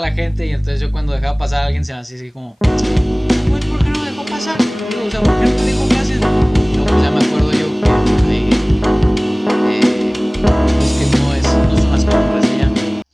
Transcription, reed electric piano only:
X:1
M:4/4
L:1/8
Q:"Swing 16ths" 1/4=92
K:G#m
V:1 name="Reed electric piano"
z8 | [G,B,DF]8 | [G,B,DF]3 [G,B,DF]2 [G,B,DF]3 | [G,B,DF]3 [G,B,DF]2 [G,B,DF]3 |
[G,B,DE]3 [G,B,DE]2 [G,B,DE]3 |]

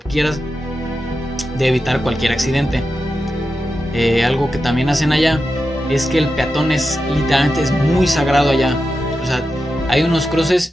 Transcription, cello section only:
X:1
M:5/4
L:1/8
Q:1/4=114
K:Em
V:1 name="Cello section"
B,6 A,4 | G,6 B,2 E C- | C6 G4 | E6 C E3 |]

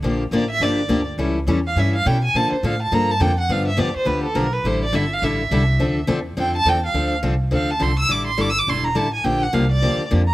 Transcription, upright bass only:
X:1
M:4/4
L:1/8
Q:"Swing" 1/4=208
K:Dm
V:1 name="Upright bass" clef=bass
B,,,2 A,,,2 G,,,2 D,,2 | ^C,,2 E,,2 G,,2 =B,,2 | B,, z A,,2 G,,2 F,,2 | G,,2 F,, z D,,2 =B,,,2 |
A,,,2 G,,,2 A,,,2 C,,2 | D,,2 E,,2 F,,2 E,,2 | D,,2 C,,2 D,,2 C,,2 | A,,,2 G,,,2 E,,,2 A,,,2 |
B,,,2 C,,2 D,,2 F,,2 |]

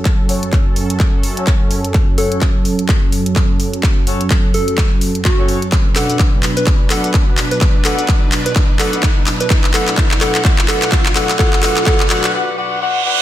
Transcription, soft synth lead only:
X:1
M:4/4
L:1/16
Q:"Swing 16ths" 1/4=127
K:Bdor
V:1 name="Soft synth lead"
z16 | z2 A2 z12 | z6 A3 z3 F3 z | z2 A2 z3 B z2 A2 z3 B |
z2 A2 z3 B z2 A2 z3 B | z2 A2 z2 A2 z2 A2 z2 A2 | A2 A2 A2 A2 z8 |]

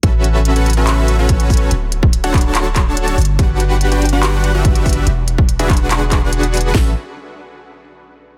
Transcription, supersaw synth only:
X:1
M:4/4
L:1/16
Q:1/4=143
K:A
V:1 name="Supersaw synth"
[CFABe]4- [CFABe] [CFABf] z [CFABe]4 [CFABc]4- [CFABc] | z4 z [DFAcf]2 [DFAca]6- [DFAca] z2 | [DF=GBf]4- [DFGBf] [DFGB=g] z [DFGBf]4 [DFGBe]4- [DFGBe] | z4 z [DFGBe]2 [DFGBf]4 [DFGBf]4- [DFGBf] |
[CFABe]2 z12 z2 |]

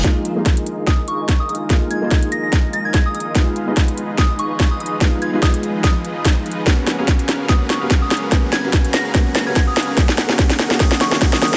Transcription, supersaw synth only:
X:1
M:4/4
L:1/16
Q:"Swing 16ths" 1/4=145
K:Bbphr
V:1 name="Supersaw synth"
[Ff]3 [EFABe]12- [EFABe] | B3 [EFABe]12- [EFABe] | z3 [EFAce]12- [EFAce] | [EFAc]3 [EFAce]12- [EFAce] |
[DBcg]3 [DABcf]4- [DABcf] [DAB]3 [DABcf]4- [DABcf] | [DA]3 [DABcf]4- [DABcf] [DABcg]3 [DABcf]4- [DABcf] | z3 [DABf] z3 [DABf] z3 [DABf] g3 [ABf] |]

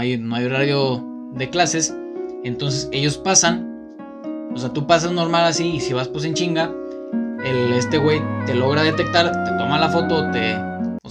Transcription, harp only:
X:1
M:7/8
L:1/8
Q:1/4=114
K:Cblyd
V:1 name="Harp"
z =B, ^D B,2 ^C D | F G2 E D2 B, | z ^C ^D =B,2 C D | F G2 E D2 B, |
z C E C2 D E | F G2 E D2 B, |]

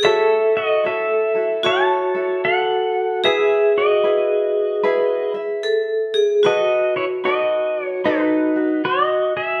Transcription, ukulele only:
X:1
M:4/4
L:1/8
Q:"Swing" 1/4=75
K:E
V:1 name="Ukulele"
[EFAc]2 [EFAc] [EFA] [EFAc] [EFA]3 | [EGB]2 [EGB]2 [EGB] [Ee]3 | [FAB]2 [DFAB]2 [DFAB] F3 |]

